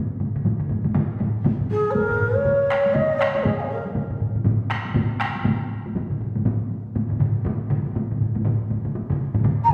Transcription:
0.10 taiko high
0.20 taiko low-mid, taiko mid, taiko high
0.36 taiko low-mid, taiko mid, taiko high
0.45 taiko low-mid, taiko mid, taiko high
0.60 taiko low-mid, taiko mid, taiko high
0.69 taiko low-mid, taiko mid, taiko high
0.84 taiko low-mid, taiko mid, taiko high
0.94 taiko low-mid, taiko mid, taiko high
1.11 taiko high
1.20 taiko low-mid, taiko mid, taiko high
1.36 taiko high
1.44 taiko low-mid, taiko mid, taiko high
1.59 taiko low-mid, taiko mid, taiko high
1.70 shakuhachi G#4, taiko high
1.85 taiko high
1.90 shakuhachi A#4 C#5, taiko mid
1.95 taiko low-mid, taiko high
2.10 taiko low-mid, taiko mid
2.20 taiko low-mid, taiko mid
2.35 shakuhachi C#5, taiko low-mid, taiko mid, taiko high
2.45 taiko low-mid, taiko mid, taiko high
2.70 taiko rim, taiko high
2.72 taiko rim
2.86 taiko high
2.93 shakuhachi D#5, taiko low-mid, taiko mid, taiko high
3.19 shakuhachi C#5, taiko rim
3.35 taiko high
3.43 shakuhachi G#4, taiko low-mid, taiko mid, taiko high
3.58 shakuhachi F5 G#5
3.64 shakuhachi C#5 D#5
3.68 shakuhachi G#4 A#4
3.86 taiko high
3.95 taiko low-mid, taiko mid, taiko high
4.10 taiko low-mid, taiko mid
4.20 taiko low-mid, taiko mid
4.35 taiko low-mid, taiko mid, taiko high
4.44 taiko low-mid, taiko mid, taiko high
4.70 taiko rim, taiko high
4.85 taiko high
4.94 taiko low-mid, taiko mid, taiko high
5.20 taiko rim
5.35 taiko high
5.44 taiko low-mid, taiko mid, taiko high
5.86 taiko high
5.95 taiko low-mid, taiko mid, taiko high
6.10 taiko low-mid, taiko mid
6.21 taiko low-mid, taiko mid
6.35 taiko low-mid, taiko mid, taiko high
6.45 taiko low-mid, taiko mid, taiko high
6.71 taiko high
6.95 taiko low-mid, taiko mid, taiko high
7.10 taiko low-mid, taiko mid
7.20 taiko low-mid, taiko mid
7.36 taiko high
7.45 taiko low-mid, taiko mid, taiko high
7.70 taiko low-mid, taiko mid
7.86 taiko high
7.95 taiko low-mid, taiko mid, taiko high
8.11 taiko low-mid, taiko mid
8.21 taiko low-mid, taiko mid
8.35 taiko low-mid, taiko mid, taiko high
8.45 taiko low-mid, taiko mid, taiko high
8.70 taiko low-mid, taiko mid, taiko high
8.85 taiko low-mid, taiko mid, taiko high
8.95 taiko high
9.10 taiko low-mid, taiko mid
9.35 taiko low-mid, taiko mid, taiko high
9.44 taiko low-mid, taiko mid, taiko high
9.64 shakuhachi A#5
9.68 shakuhachi G#5, taiko low-mid, taiko mid

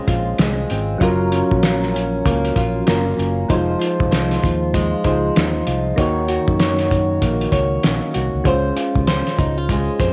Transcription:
Already playing: nylon-string guitar G#3 C4, synth keys G#3 C#4 F4 C5
0.08 fingered electric bass A#1, nylon-string guitar F4, kick, closed hi-hat
0.38 fingered electric bass C2, nylon-string guitar G#3, snare, closed hi-hat
0.70 fingered electric bass G#1, nylon-string guitar C4, closed hi-hat
0.98 fingered electric bass F#1, synth keys F#3 C#4 F4, nylon-string guitar F#3, kick, closed hi-hat
1.02 nylon-string guitar F4, synth keys A#4
1.32 nylon-string guitar C#4, closed hi-hat
1.51 fingered electric bass A#1, kick
1.63 nylon-string guitar F4, snare, closed hi-hat
1.83 snare
1.94 nylon-string guitar C#4, closed hi-hat
2.25 fingered electric bass C#2, nylon-string guitar A#3, kick, closed hi-hat
2.45 closed hi-hat
2.56 fingered electric bass A#1, nylon-string guitar F4, kick, closed hi-hat
2.87 fingered electric bass F#1, synth keys F#3 C#4 F4 A#4, nylon-string guitar A#3, snare, closed hi-hat
3.17 fingered electric bass F#1, nylon-string guitar C#4, closed hi-hat
3.48 fingered electric bass F1, nylon-string guitar F3 C5, synth keys F#3 D#4 F4, kick, closed hi-hat
3.53 synth keys G#3 C5
3.79 nylon-string guitar F4, closed hi-hat
4.00 fingered electric bass F1, kick
4.11 fingered electric bass C2, nylon-string guitar C5, snare, closed hi-hat
4.31 snare, closed hi-hat
4.42 fingered electric bass D#2, nylon-string guitar F4, kick, closed hi-hat
4.74 nylon-string guitar G#3, kick, closed hi-hat
5.04 fingered electric bass C#2, synth keys G#3 D#4 F4 C5, nylon-string guitar C5, kick, closed hi-hat
5.36 fingered electric bass D#2, nylon-string guitar D#4, snare, closed hi-hat
5.67 fingered electric bass C2, nylon-string guitar F4, closed hi-hat
5.96 fingered electric bass D#2, nylon-string guitar D#3 C#5, synth keys A#3 D#4 F#4, kick, closed hi-hat
6.01 synth keys C#5
6.28 nylon-string guitar F#4, closed hi-hat
6.48 fingered electric bass F#2, kick
6.60 nylon-string guitar C#5, snare, closed hi-hat
6.79 snare, closed hi-hat
6.90 nylon-string guitar F#4, kick, closed hi-hat
7.22 fingered electric bass A#1, nylon-string guitar A#3, kick, closed hi-hat
7.41 closed hi-hat
7.52 fingered electric bass C#2, nylon-string guitar C#5, kick, closed hi-hat
7.83 fingered electric bass A#1, nylon-string guitar C#4, snare, closed hi-hat
8.14 fingered electric bass C2, nylon-string guitar F#4, closed hi-hat
8.34 fingered electric bass C#2
8.44 fingered electric bass C#2, synth keys G#3 C#4 F4, nylon-string guitar C5, kick, closed hi-hat
8.49 synth keys C5
8.76 nylon-string guitar F4, closed hi-hat
8.95 fingered electric bass C#2, kick
9.07 nylon-string guitar C5, snare, closed hi-hat
9.27 snare, closed hi-hat
9.38 fingered electric bass C#2, nylon-string guitar D#4, kick, closed hi-hat
9.58 nylon-string guitar F4
9.69 nylon-string guitar G#3, kick, closed hi-hat
10.00 fingered electric bass F2, nylon-string guitar C5, kick, closed hi-hat

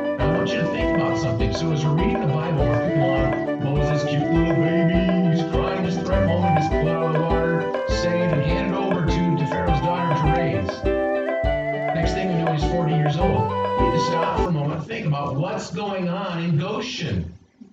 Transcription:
Already playing: nylon-string guitar G2 B3 D4 G4, pan flute D4, quena D5
0.04 charango B4 D5 B5, bombo rim
0.19 nylon-string guitar B3 D4 G4, pan flute D4, charango G4 B4 D5 G5 B5, quena D#5, bombo low
0.24 quena D5
0.35 bombo rim
0.47 pan flute D4, charango B4 D5 G5 B5, quena D5
0.65 charango B4 D5 B5
0.76 pan flute E4, quena E5
0.80 nylon-string guitar E2, charango E4 G4 E5 G5 B5, bombo low
0.95 bombo rim
1.10 charango E4 E5 G5 B5, bombo rim
1.24 charango E4 E5 B5
1.39 nylon-string guitar B3 E4 G4, charango E4 G4 E5 G5 B5, bombo low
1.55 bombo rim
1.69 charango E4 E5 G5 B5, bombo rim
1.84 charango E4 E5 B5, bombo rim
1.98 nylon-string guitar B3 E4 G4, charango E4 G4 E5 G5 B5, bombo low
2.15 bombo rim
2.28 charango E4 E5 G5 B5
2.43 charango E4 E5 B5
2.58 nylon-string guitar D3, pan flute D4, charango A4 D5 F#5, quena D5, bombo low
2.74 bombo rim
2.87 pan flute E4, charango A4 D5 F#5, quena E5, bombo rim
3.01 charango D5 F#5
3.16 nylon-string guitar A3 D4 F#4, charango A4 D5 F#5, bombo low
3.33 bombo rim
3.45 pan flute D4, charango A4 D5 F#5, quena D5, bombo rim
3.61 charango D5 F#5, bombo rim
3.75 nylon-string guitar A3 D4 F#4, pan flute D4, charango A4 D5 F#5, quena D5, bombo low
3.91 bombo rim
4.04 charango A4 D5 F#5
4.20 pan flute E4, charango D5 F#5, quena E5
4.34 nylon-string guitar E3, charango E4 G4 B4 E5 G5, bombo rim, bombo low
4.50 bombo rim
4.64 charango E4 B4 E5 G5
4.78 charango E4 B4 G5
4.94 nylon-string guitar B3 E4 G4, charango E4 G4 B4 E5 G5, bombo rim, bombo low
5.09 bombo rim
5.24 charango E4 B4 E5 G5, bombo rim
5.39 charango E4 B4 G5
5.53 nylon-string guitar B3 E4 G4 E5, charango E4 G4 B4 E5 G5, bombo rim, bombo low
5.68 bombo rim
5.83 charango E4 B4 E5 G5, nylon-string guitar D5
5.97 charango E4 B4 G5
6.12 nylon-string guitar G2, charango G4 B4 D5 G5 B5, quena D5, bombo rim, bombo low
6.27 quena E5
6.41 charango B4 D5 G5 B5, quena G5
6.56 charango B4 D5 B5, bombo rim
6.70 nylon-string guitar B3 D4 G4, charango G4 B4 D5 G5 B5, quena E5, bombo low
6.84 quena D5
6.99 quena B4, charango B4 D5 G5
7.03 charango B5
7.15 charango B4 D5 B5, bombo rim
7.29 nylon-string guitar B3 D4 G4, charango G4 B4 D5 G5 B5, quena B4, bombo low
7.60 charango B4 D5 G5 B5
7.73 quena C5, charango D5 B5, bombo rim
7.77 charango B4
7.89 nylon-string guitar A2, charango E4 A4 C5 E5 A5, bombo rim, bombo low
8.20 charango E4 A4 E5 A5
8.33 charango E4 A4 A5, bombo rim
8.47 nylon-string guitar C4 E4 A4, charango E4 A4 C5 E5 A5, bombo low
8.79 charango E4 A4 E5 A5
8.91 charango E4 A4 A5, bombo rim
9.07 nylon-string guitar C4 E4 A4, charango E4 A4 C5 E5 A5, bombo low
9.39 charango E4 A4 E5 A5
9.52 charango E4 A4 A5, bombo rim
9.67 nylon-string guitar C3, charango E4 G4 C5 E5 G5, quena G5, bombo rim, bombo low
9.81 quena A5
9.96 charango E4 C5 E5 G5, quena B5
10.11 charango E4 C5 G5, bombo rim
10.24 nylon-string guitar C4 E4 G4, charango E4 G4 C5 E5 G5, quena G5, bombo low
10.38 quena E5
10.53 charango E4 C5 E5 G5, quena D5
10.69 charango E4 C5 G5, bombo rim
10.82 nylon-string guitar C4 E4 G4, charango E4 G4 C5 E5 G5, quena D5, bombo low
11.15 charango E4 C5 E5 G5
11.26 charango E4 C5 G5, quena E5, bombo rim
11.43 nylon-string guitar D3, charango A4 D5 F#5, bombo low
11.73 charango A4 D5 F#5
11.88 charango D5 F#5, bombo rim
12.02 nylon-string guitar A3 D4 F#4, charango A4 D5 F#5, bombo low
12.32 charango A4 D5 F#5
12.47 charango D5 F#5, bombo rim
12.60 nylon-string guitar A3 D4 F#4, charango A4 D5 F#5, bombo low
12.90 charango A4 D5 F#5
13.06 charango D5 F#5, bombo rim
13.20 nylon-string guitar G2, charango G4 B4 D5 G5 B5, pan flute G4, quena G5, bombo rim, bombo low
13.35 pan flute A4, quena A5
13.48 pan flute B4, charango B4 D5 G5 B5, quena C6
13.53 quena B5
13.64 charango B4 D5 B5, bombo rim
13.78 nylon-string guitar B3 D4 G4, charango G4 B4 D5 G5 B5, bombo low
14.07 charango B4 D5 G5 B5
14.22 charango B4 D5 B5, bombo rim
14.35 nylon-string guitar B3 D4 G4, charango G4 B4 D5 G5 B5, pan flute A4, quena A5, bombo low

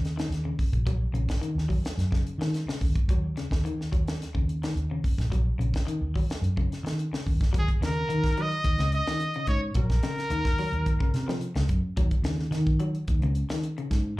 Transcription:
Already playing: fingered electric bass D#2, clean electric guitar C#3
0.05 snare, closed hi-hat
0.17 clean electric guitar D#3, snare, closed hi-hat
0.29 fingered electric bass D#2, snare, closed hi-hat
0.45 clean electric guitar C#3
0.59 kick, open hi-hat
0.72 fingered electric bass A#1, kick, closed hi-hat
0.87 clean electric guitar F#3, kick, closed hi-hat
1.13 fingered electric bass A#1, clean electric guitar C#3, closed hi-hat
1.29 kick, snare, closed hi-hat
1.41 clean electric guitar D#3, muted fingered electric bass stroke, closed hi-hat
1.55 fingered electric bass D#2, snare
1.69 clean electric guitar F#3, kick, open hi-hat
1.84 muted fingered electric bass stroke, snare, closed hi-hat
1.97 fingered electric bass F#2, snare, closed hi-hat
2.12 clean electric guitar C#3, kick, snare
2.27 closed hi-hat
2.38 fingered electric bass D#3, clean electric guitar D#3, snare, closed hi-hat
2.54 snare, closed hi-hat
2.66 clean electric guitar C#3, muted fingered electric bass stroke, snare
2.81 fingered electric bass D#2, kick, open hi-hat
2.96 kick, closed hi-hat
3.08 fingered electric bass D#2, clean electric guitar F#3, kick, closed hi-hat
3.37 clean electric guitar C#3, snare, closed hi-hat
3.51 fingered electric bass D#2, kick, snare
3.65 clean electric guitar D#3, closed hi-hat
3.81 snare
3.92 fingered electric bass D#2, clean electric guitar F#3, kick, closed hi-hat
4.08 snare, closed hi-hat
4.22 snare, closed hi-hat
4.35 fingered electric bass D#2, clean electric guitar C#3, kick
4.49 closed hi-hat
4.63 clean electric guitar D#3, snare, closed hi-hat
4.75 fingered electric bass D#2, closed hi-hat
4.91 clean electric guitar C#3
5.04 kick, open hi-hat
5.18 fingered electric bass A#1, kick, snare, closed hi-hat
5.32 clean electric guitar F#3, kick, closed hi-hat
5.58 fingered electric bass A#1, clean electric guitar C#3, closed hi-hat
5.74 kick, snare, closed hi-hat
5.87 clean electric guitar D#3, muted fingered electric bass stroke, closed hi-hat
6.01 fingered electric bass D#2
6.16 clean electric guitar F#3, kick, open hi-hat
6.30 muted fingered electric bass stroke, snare, closed hi-hat
6.42 fingered electric bass F#2, closed hi-hat
6.57 clean electric guitar C#3, kick
6.72 snare, closed hi-hat
6.83 fingered electric bass D#3, muted clean electric guitar stroke, snare, closed hi-hat
6.99 closed hi-hat
7.12 clean electric guitar C#3, muted fingered electric bass stroke, snare
7.26 fingered electric bass D#2, kick, open hi-hat
7.41 kick, snare, closed hi-hat
7.53 fingered electric bass D#2, clean electric guitar F#3, kick, closed hi-hat
7.58 trumpet G#4
7.68 kick, closed hi-hat
7.81 fingered electric bass D#2, clean electric guitar C#3, snare, closed hi-hat
7.85 trumpet A#4
8.09 clean electric guitar D#3, fingered electric bass D#3, closed hi-hat
8.24 kick, snare, closed hi-hat
8.37 clean electric guitar F#3, closed hi-hat
8.42 trumpet D#5
8.51 closed hi-hat
8.64 fingered electric bass D#2, kick, closed hi-hat
8.78 fingered electric bass C#2, clean electric guitar C#3, snare, closed hi-hat
8.92 trumpet D#5, closed hi-hat
9.07 clean electric guitar D#3, snare, closed hi-hat
9.20 closed hi-hat
9.34 clean electric guitar C#3, closed hi-hat
9.47 fingered electric bass G#2, trumpet C#5, kick, closed hi-hat
9.74 fingered electric bass A#1, clean electric guitar F#3, trumpet A#4, kick, closed hi-hat
9.90 kick, snare, closed hi-hat
10.03 clean electric guitar C#3, snare, closed hi-hat
10.18 snare, closed hi-hat
10.30 fingered electric bass D#2, clean electric guitar D#3, closed hi-hat
10.45 kick, snare, closed hi-hat
10.58 clean electric guitar F#3, open hi-hat
10.72 fingered electric bass D#2, closed hi-hat
10.86 kick, closed hi-hat
11.00 clean electric guitar C#3, kick
11.14 fingered electric bass C3, snare, closed hi-hat
11.28 clean electric guitar F3, snare
11.41 closed hi-hat
11.55 fingered electric bass C#2, clean electric guitar C#3, snare, closed hi-hat
11.69 fingered electric bass F#2, kick, closed hi-hat
11.97 fingered electric bass D#2, clean electric guitar F#3, kick, closed hi-hat
12.11 kick, closed hi-hat
12.22 fingered electric bass D#2, clean electric guitar C#3, snare, closed hi-hat
12.39 snare
12.51 fingered electric bass D#3, clean electric guitar D#3, snare, closed hi-hat
12.66 kick, closed hi-hat
12.80 clean electric guitar F#3, closed hi-hat
12.95 closed hi-hat
13.08 fingered electric bass D#2, kick, closed hi-hat
13.20 fingered electric bass C#2, clean electric guitar C#3, closed hi-hat
13.35 closed hi-hat
13.49 clean electric guitar D#3, snare, closed hi-hat
13.63 closed hi-hat
13.78 clean electric guitar C#3, closed hi-hat
13.91 fingered electric bass G#2, kick, snare, closed hi-hat

